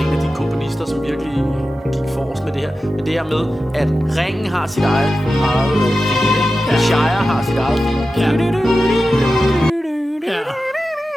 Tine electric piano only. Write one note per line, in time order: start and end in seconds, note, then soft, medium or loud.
0.00 0.25 C#4 medium
0.00 0.25 F4 medium
0.00 0.25 G#4 medium
0.00 0.25 A#4 medium
0.18 0.28 F5 medium
0.29 0.38 F#5 medium
0.39 0.73 C#4 medium
0.39 0.74 F4 medium
0.39 0.74 G#4 medium
0.39 0.74 A#4 medium
0.39 0.65 G#5 medium
0.67 0.86 A#5 medium
0.87 1.61 A#2 medium
0.87 1.22 C#4 medium
0.87 1.22 D#4 medium
0.87 1.22 G4 medium
0.87 1.22 A#4 medium
1.36 1.71 C#4 medium
1.36 1.71 D#4 medium
1.36 1.71 G4 medium
1.36 1.71 C5 medium
1.85 2.20 C#4 medium
1.85 2.20 D#4 medium
1.85 2.20 G4 medium
1.85 2.20 A#4 medium
2.34 2.61 D#5 soft
2.34 2.61 G5 medium
2.62 3.09 C5 soft
2.62 3.09 D#5 medium
2.83 3.56 G#2 medium
2.83 3.17 C4 medium
2.83 3.17 D#4 medium
2.83 3.17 F#4 medium
2.83 3.18 G#4 medium
3.32 3.66 C4 medium
3.32 3.66 D#4 medium
3.32 3.66 F#4 medium
3.32 3.66 A#4 medium
3.80 4.15 C4 medium
3.80 4.15 D#4 medium
3.80 4.15 F#4 medium
3.80 4.15 G#4 medium
4.28 4.63 C4 medium
4.28 4.63 D#4 medium
4.28 4.63 F#4 medium
4.28 4.63 G#4 medium
4.77 5.50 G#2 medium
4.77 5.12 G#3 loud
4.77 5.12 C4 medium
4.77 5.12 D#4 medium
4.77 5.12 F#4 medium
4.77 5.12 G#4 loud
5.25 5.44 G#3 medium
5.25 5.44 C4 medium
5.25 5.44 D#4 medium
5.25 5.44 F#4 medium
5.25 5.44 A#4 medium
5.54 5.67 G#3 medium
5.54 5.67 C4 medium
5.54 5.67 D#4 medium
5.54 5.67 F#4 medium
5.54 5.67 A#4 medium
5.74 6.08 G#3 medium
5.74 6.08 C4 medium
5.74 6.09 D#4 medium
5.74 6.09 F#4 medium
5.74 6.09 G#4 medium
6.22 6.57 G#3 medium
6.22 6.57 C4 medium
6.22 6.57 D#4 medium
6.22 6.57 F#4 medium
6.22 6.57 G#4 medium
6.71 7.43 A#2 medium
6.71 7.05 A#3 loud
6.71 7.05 C#4 medium
6.71 7.05 F4 medium
6.71 7.05 G#4 medium
6.71 7.05 A#4 loud
7.20 7.38 A#3 medium
7.20 7.38 C#4 medium
7.20 7.38 F4 medium
7.20 7.38 G#4 medium
7.20 7.38 C#5 medium
7.47 7.61 A#3 medium
7.47 7.61 C#4 medium
7.47 7.61 F4 medium
7.47 7.61 G#4 medium
7.47 7.61 A#4 medium
7.68 8.02 A#3 medium
7.68 8.02 C#4 medium
7.68 8.02 F4 medium
7.68 8.02 G#4 medium
7.68 8.02 A#4 medium
7.96 8.00 C#5 medium
8.00 8.15 F5 medium
8.16 8.50 A#3 medium
8.16 8.50 C#4 medium
8.16 8.51 F4 medium
8.16 8.51 G#4 medium
8.16 8.51 A#4 medium
8.16 8.46 G#5 medium
8.49 8.63 G#5 medium
8.64 9.37 A#2 medium
8.64 8.98 A#3 loud
8.64 8.98 C#4 medium
8.64 8.98 D#4 medium
8.64 8.99 G4 medium
8.64 8.99 A#4 loud
9.12 9.31 A#3 medium
9.12 9.31 C#4 medium
9.12 9.31 D#4 medium
9.12 9.31 G4 medium
9.12 9.31 A#4 medium
9.41 9.54 A#3 medium
9.41 9.54 C#4 medium
9.41 9.54 D#4 medium
9.41 9.54 G4 medium
9.41 9.54 C5 medium
9.61 9.70 A#3 medium
9.61 9.70 C#4 medium
9.61 9.70 D#4 medium
9.61 9.70 G4 medium
9.61 9.70 C6 medium